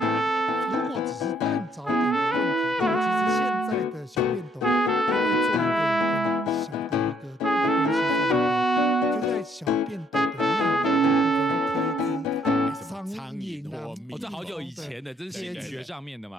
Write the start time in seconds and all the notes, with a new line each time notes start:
0.00 A2 E3 B3 C4 E4 A4
0.48 E3 B3 C4 E4
0.73 E3 B3 C4 E4
0.95 E3 B3 C4 E4
1.20 E3 B3 C4 E4
1.40 A2 E3 B3 C#4 E4
1.86 E3 B3 C#4 E4 G#4
2.12 C#4 A4
2.32 E3 B3 C#4 E4 B4
2.80 D3 A3 B3 F#4
2.87 G#3 E4
2.95 A3 F#4
3.26 D3 A3 B3 F#4
3.71 D3 A3 B3 F#4
4.16 B2 D#3 A3 B3 F#4
4.61 D#3 A3 B3 F#4 G#4
4.66 B3
4.85 D#3 A3 B3 F#4 A4
4.92 C#4
5.07 D#3 A3 B3 F#4
5.12 D#4 B4
5.31 D#3 A3 B3 F#4
5.53 E2 B2 E3 G#3 B3 E4
5.59 G#3 E4
6.00 E3 G#3 B3 E4
6.24 E3 G#3 B3 E4
6.46 E3 G#3 B3 E4
6.72 E3 G#3 B3 E4
6.92 A2 E3 A3 C#4 E4
7.40 E3 A3 C#4 E4
7.45 G#4
7.62 E3 A3 C#4 E4
7.68 A4
7.83 E3 A3 C#4 E4
7.87 B4
8.08 E3 A3 C#4 E4
8.29 B2 F#3 B3 D4 F#4
8.33 F#4
8.76 F#3 B3 D4 F#4
9.01 F#3 B3 D4 F#4
9.21 F#3 B3 D4 F#4
9.67 E3 A3 C#4 E4
10.13 E3 A3 C#4 E4 G#4
10.38 E3 A3 C#4 E4 A4
10.59 E3 G#3 B3 E4 G#4
10.83 E3 G#3 B3 C#4 E4 A4
11.04 A2 E3 B3 C#4 E4
11.49 E3 B3 C#4 E4
11.75 E3 B3 C#4 E4
11.98 E3 B3 C#4 E4
12.25 E3 B3 C#4 E4
12.45 A2 E3 B3 C#4 E4 A4